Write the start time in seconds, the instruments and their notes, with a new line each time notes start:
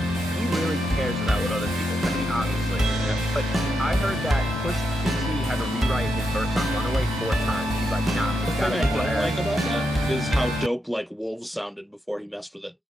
Already playing: distorted electric guitar F2 C3 F3 A3 C4 F4, fingered electric bass F2, clean electric guitar A4 D5
0.00 overdriven electric guitar C5
0.09 overdriven electric guitar C5
0.15 distorted electric guitar F2 C3 F3 A3 C4 F4, overdriven electric guitar C5, open hi-hat
0.24 overdriven electric guitar C5
0.32 overdriven electric guitar C5
0.40 overdriven electric guitar C5
0.48 overdriven electric guitar C5
0.52 distorted electric guitar F2 C3 F3 A3 C4 F4, clean electric guitar C5, overdriven electric guitar D5, snare, open hi-hat
0.61 overdriven electric guitar D5
0.69 overdriven electric guitar D5
0.77 overdriven electric guitar D5
0.84 overdriven electric guitar D5
0.90 distorted electric guitar F2 C3 F3 A3 C4 F4, overdriven electric guitar D5, kick, open hi-hat
1.00 overdriven electric guitar D5
1.08 overdriven electric guitar D5
1.15 overdriven electric guitar D5
1.23 overdriven electric guitar D5
1.27 distorted electric guitar F2 C3 F3 A3 C4 F4, fingered electric bass F2, overdriven electric guitar C5, clean electric guitar D5, kick, open hi-hat
1.36 overdriven electric guitar C5
1.43 overdriven electric guitar C5
1.51 overdriven electric guitar C5
1.59 overdriven electric guitar C5
1.65 distorted electric guitar F2 C3 F3 A3 C4 F4, fingered electric bass F2, overdriven electric guitar C5, open hi-hat
1.75 overdriven electric guitar C5
1.81 overdriven electric guitar C5
1.90 overdriven electric guitar C5
1.99 overdriven electric guitar C5
2.03 fingered electric bass G1, distorted electric guitar F2 C3 F3 A3 C4 F4, clean electric guitar C5, overdriven electric guitar C5, snare, open hi-hat
2.15 overdriven electric guitar C5
2.22 overdriven electric guitar C5
2.32 overdriven electric guitar C5
2.39 fingered electric bass A1, distorted electric guitar F2 C3 F3, overdriven electric guitar C5, open hi-hat
2.44 distorted electric guitar A3 C4 F4, overdriven electric guitar C5
2.56 overdriven electric guitar C5
2.63 overdriven electric guitar C5
2.72 overdriven electric guitar C5
2.79 fingered electric bass A1, distorted electric guitar A2 E3 A3 C4 E4, overdriven electric guitar C5, clean electric guitar E5, kick, crash
2.86 overdriven electric guitar C5
2.95 overdriven electric guitar C5
3.02 overdriven electric guitar C5
3.09 overdriven electric guitar C5
3.18 distorted electric guitar A2 E3 A3 C4 E4, overdriven electric guitar C5, open hi-hat
3.26 overdriven electric guitar C5
3.34 overdriven electric guitar C5
3.41 overdriven electric guitar C5
3.49 overdriven electric guitar C5
3.54 distorted electric guitar A2 E3 A3 C4, overdriven electric guitar D5, clean electric guitar D5, snare, open hi-hat
3.59 distorted electric guitar E4, overdriven electric guitar D5
3.69 overdriven electric guitar D5
3.77 overdriven electric guitar D5
3.85 overdriven electric guitar D5
3.93 distorted electric guitar A2 E3 A3 C4 E4, overdriven electric guitar D5, kick, open hi-hat
4.01 overdriven electric guitar D5
4.09 overdriven electric guitar D5
4.17 overdriven electric guitar D5
4.25 overdriven electric guitar D5
4.30 fingered electric bass A1, distorted electric guitar A2 E3 A3 C4, clean electric guitar C5, overdriven electric guitar E5, kick, open hi-hat
4.34 distorted electric guitar E4
4.39 overdriven electric guitar E5
4.47 overdriven electric guitar E5
4.52 overdriven electric guitar E5
4.61 overdriven electric guitar E5
4.67 fingered electric bass A1, distorted electric guitar A2 E3 A3, overdriven electric guitar E5, open hi-hat
4.71 distorted electric guitar C4 E4
4.76 overdriven electric guitar E5
4.84 overdriven electric guitar E5
4.92 overdriven electric guitar E5
5.00 overdriven electric guitar E5
5.06 distorted electric guitar A2 E3 A3 C4 E4, clean electric guitar A4, overdriven electric guitar B5, snare, open hi-hat
5.13 overdriven electric guitar B5
5.22 overdriven electric guitar B5
5.29 overdriven electric guitar B5
5.37 overdriven electric guitar B5
5.44 distorted electric guitar A2 E3 A3 C4 E4, overdriven electric guitar B5, open hi-hat
5.53 overdriven electric guitar B5
5.59 overdriven electric guitar B5
5.68 overdriven electric guitar B5
5.76 overdriven electric guitar B5
5.81 fingered electric bass A1, distorted electric guitar A2 E3 A3 C4 E4, clean electric guitar E5, overdriven electric guitar A5, kick, open hi-hat
5.90 overdriven electric guitar A5
5.98 overdriven electric guitar A5
6.05 overdriven electric guitar A5
6.14 overdriven electric guitar A5
6.19 distorted electric guitar A2 E3 A3 C4 E4, overdriven electric guitar A5, open hi-hat
6.29 overdriven electric guitar A5
6.36 overdriven electric guitar A5
6.44 overdriven electric guitar A5
6.52 overdriven electric guitar A5
6.56 distorted electric guitar A2 E3 A3 C4 E4, clean electric guitar C5, overdriven electric guitar B5, snare, open hi-hat
6.65 overdriven electric guitar B5
6.73 overdriven electric guitar B5
6.81 overdriven electric guitar B5
6.87 overdriven electric guitar B5
6.94 distorted electric guitar A2 E3 A3 C4 E4, overdriven electric guitar B5, kick, open hi-hat
7.03 overdriven electric guitar B5
7.11 overdriven electric guitar B5
7.18 overdriven electric guitar B5
7.26 overdriven electric guitar A5 B5
7.32 fingered electric bass A1, distorted electric guitar A2 E3 A3 C4 E4, clean electric guitar D5, kick, open hi-hat
7.38 overdriven electric guitar A5
7.48 overdriven electric guitar A5
7.55 overdriven electric guitar A5
7.63 overdriven electric guitar A5
7.70 fingered electric bass A1, distorted electric guitar A2 E3 A3 C4 E4, overdriven electric guitar A5, open hi-hat
7.79 overdriven electric guitar A5
7.87 overdriven electric guitar A5
7.94 overdriven electric guitar A5
8.07 distorted electric guitar A2 E3 A3 C4 E4, clean electric guitar C5, overdriven electric guitar E5, snare, open hi-hat
8.13 overdriven electric guitar E5
8.20 overdriven electric guitar E5
8.28 overdriven electric guitar E5
8.36 overdriven electric guitar E5
8.44 distorted electric guitar A2 E3 A3 C4, overdriven electric guitar F5, open hi-hat
8.48 distorted electric guitar E4, overdriven electric guitar F5
8.59 overdriven electric guitar F5
8.67 overdriven electric guitar F5
8.73 overdriven electric guitar F5
8.82 fingered electric bass D2, distorted electric guitar D3 A3 D4 F4, clean electric guitar F5, overdriven electric guitar F5, kick, open hi-hat
8.91 overdriven electric guitar F5
8.98 overdriven electric guitar F5
9.06 overdriven electric guitar F5
9.14 overdriven electric guitar F5
9.20 distorted electric guitar D3 A3 D4 F4, overdriven electric guitar F5, open hi-hat
9.29 overdriven electric guitar F5
9.37 overdriven electric guitar F5
9.46 overdriven electric guitar F5
9.52 overdriven electric guitar F5 G5
9.57 distorted electric guitar D3 A3 D4 F4, clean electric guitar D5, snare, open hi-hat
9.64 overdriven electric guitar G5
9.71 overdriven electric guitar G5
9.79 overdriven electric guitar G5
9.87 overdriven electric guitar G5
9.95 distorted electric guitar D3 A3 D4 F4, overdriven electric guitar G5, kick, open hi-hat
10.03 overdriven electric guitar G5
10.10 overdriven electric guitar G5
10.19 overdriven electric guitar G5
10.27 overdriven electric guitar G5
10.32 fingered electric bass D2, distorted electric guitar D3 A3 D4 F4, clean electric guitar C5, overdriven electric guitar A5, kick, open hi-hat
10.40 overdriven electric guitar A5
10.49 overdriven electric guitar A5
10.56 overdriven electric guitar A5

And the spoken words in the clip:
He really cares about what other people think. I mean, obviously. Yep. But I heard that Pusha T had to rewrite his verse on Runaway four times. He's like, "Nah, The it's got thing to I be more." don't like about that is how dope like Wolves sounded before he messed with it.